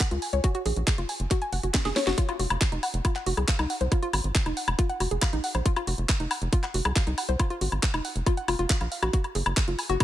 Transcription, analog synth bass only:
0.11 C#2
0.33 C#2
0.66 A#1
0.76 A#1
0.98 F#1
1.20 F#1
1.53 F#1
1.63 F#1
1.85 F#1
2.07 F#1
2.39 F1
2.50 F1
2.72 F1
2.94 F1
3.26 F1
3.37 C2
3.59 C2
3.81 C2
4.13 G#1
4.24 G#1
4.46 F1
4.68 F1
5.00 F1
5.11 F1
5.33 A#1
5.55 A#1
5.87 F1
5.98 F1
6.20 F1
6.42 F1
6.74 F1
6.85 C2
7.07 C2
7.29 C2
7.61 G#1
7.72 G#1
7.94 F1
8.16 F1
8.48 F1
8.59 F1
8.81 A#1
9.03 A#1
9.35 F#1
9.46 F#1
9.68 F#1
9.90 F#1

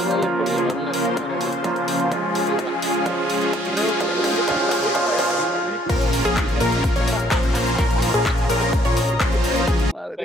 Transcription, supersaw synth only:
Already playing: F3 A#3 C#4 F4 C5
0.23 F3 A#3 C#4 F4 A#4
0.58 F3 A#3 C#4 F4 G#4
0.94 F3 A#3 C#4 F4 A#4
1.29 F3 A#3 C#4 F4 C#5
1.64 F3 A#3 C#4 F4 C5
2.12 F3 G#3 C#4 F4 G#4
2.47 F3 G#3 C#4 F4 G#4
2.82 F3 G#3 C#4 F4 G#4
3.06 F3 G#3 C#4 F4 G#4
3.41 F3 G#3 C#4 F4 G#4
3.77 F3 G#3 C#4 F4 G#4
4.01 F3 G#3 C#4 F4 G#4
4.36 F3 G#3 C#4 F4 G#4
4.48 F3 G#3 C#4 F4 G#4
4.83 F3 G#3 C#4 F4 G#4
4.95 F3 G#3 C#4 F4 G#4
5.19 F3 G#3 C#4 F4 G#4
5.90 F3 A#3 C#4 F4 A#4
6.25 F3 A#3 C#4 F4 G#4
6.60 F3 A#3 C#4 F4 A#4
6.96 F3 A#3 C#4 F4 C#5
7.31 F3 A#3 C#4 F4 C5
7.78 F3 A#3 C#4 F4 A#4
8.14 F3 A#3 C#4 F4 G#4
8.49 F3 A#3 C#4 F4 A#4
8.85 F3 A#3 C#4 F4 C#5
9.20 F3 A#3 C#4 F4 C5
9.68 F3 G#3 C#4 F4 G#4

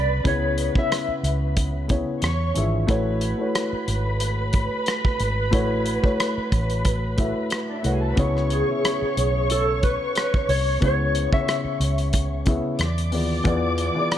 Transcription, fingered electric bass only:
Already playing: C2
0.25 C#2
1.08 muted fingered electric bass stroke
1.23 C#2
2.23 E2
2.57 G#1
2.89 A1
3.73 muted fingered electric bass stroke
3.88 G#1
5.20 G#1
5.53 A1
6.38 muted fingered electric bass stroke
6.52 A1
7.85 C2
8.18 C#2
9.02 muted fingered electric bass stroke
9.17 B1
10.49 C2
10.82 C#2
11.64 muted fingered electric bass stroke
11.80 C#2
12.79 E2
13.12 D#2
13.45 E2

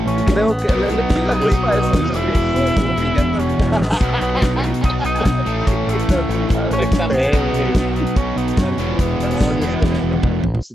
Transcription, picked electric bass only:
0.06 A1
0.27 A1
0.48 A1
0.68 B1
0.89 B1
1.10 B1
1.52 B1
1.73 B1
1.93 D#2
2.13 E1
2.35 E1
2.54 E1
2.77 A1
2.96 E1
3.17 E1
3.37 E1
3.60 E1
3.79 A1
4.00 B1
4.21 B1
4.42 B1
4.84 B1
5.04 B1
5.25 B1
5.46 A1
5.67 A1
5.87 A1
6.09 C#2
6.29 A1
6.50 A1
6.70 A1
6.92 A1
7.11 A1
7.33 B1
7.53 B1
7.75 B1
8.16 B1
8.36 B1
8.57 F#2
8.78 E1
8.99 E1
9.18 E1
9.40 A1
9.60 E1
9.82 E1
10.02 E1
10.23 E1
10.43 A1

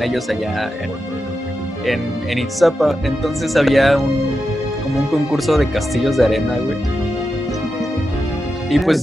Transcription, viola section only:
0.29 C4 F4
0.46 C4 G#4
0.62 C4 G4
0.78 C4 G#4
0.93 C4 F4
1.09 C4 G#4
1.26 C4 G4
1.42 C4 G#4
1.58 C4 F4
1.75 C4 G#4
1.90 C4 G4
2.06 C4 G#4
2.22 C4 F4
2.39 C4 G#4
2.86 C4 F4
3.03 C4 G#4
3.20 C4 G4
3.36 C4 G#4
3.51 C4 D#4
3.68 C4 G#4
3.83 C4 G4
3.98 C4 G#4
4.15 C4 D#4
4.31 C4 G#4
4.46 C4 G4
4.62 C4 G#4
4.77 C4 D#4
4.93 C4 G#4
5.42 C4 D#4
5.58 C4 G#4
5.73 C4 G4
5.90 C4 G#4
6.06 C4 D#4
6.21 C4 G#4
6.37 C4 G4
6.52 C4 G#4
6.68 C4 D#4
6.84 C4 G#4
6.99 C4 G4
7.15 C4 G#4
7.32 C4 D#4
7.49 C4 G#4
7.96 C4 D#4
8.12 C4 G#4
8.28 C4 G4
8.43 C4 G#4
8.60 C4 F4
8.76 C4 G#4

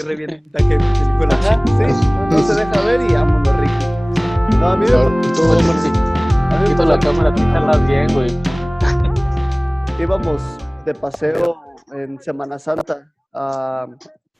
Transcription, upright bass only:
0.59 G1
1.67 G1
2.02 G1
3.09 A1
4.52 A1
4.88 A1
5.43 A1
5.60 D#2
6.31 F1
7.39 F1
7.73 F1
8.81 C2
10.23 C2
10.60 C2
10.96 G1
11.15 G1

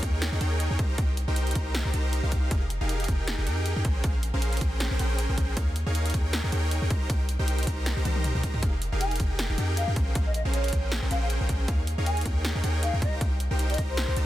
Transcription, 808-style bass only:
0.03 D#2
0.32 D#2
0.41 D#2
0.70 D#2
0.79 C2
0.98 C2
1.28 C2
1.55 C2
1.85 C2
1.94 C2
2.23 C2
2.51 F1
2.81 F1
3.08 F1
3.38 F1
3.47 F2
3.76 F2
3.85 A#1
4.04 A#1
4.34 A#1
4.61 A#1
4.91 A#1
5.00 A#1
5.29 A#1
5.38 A#1
5.57 D#2
5.86 D#2
6.14 D#2
6.44 D#2
6.52 D#2
6.82 D#2
6.91 C2
7.10 C2
7.39 C2
7.67 C2
7.97 C2
8.05 C2
8.35 C2
8.43 C2
8.63 F1
8.92 F1
9.20 F1
9.49 F1
9.58 F2
9.88 F2
9.96 A#1
10.15 A#1
10.45 A#1
10.73 A#1
11.02 A#1
11.11 A#1
11.41 A#1
11.49 A#1
11.68 D#2
11.98 D#2
12.25 D#2
12.55 D#2
12.64 D#2
12.93 D#2
13.02 C2
13.21 C2
13.51 C2
13.78 C2
14.08 C2
14.17 C2

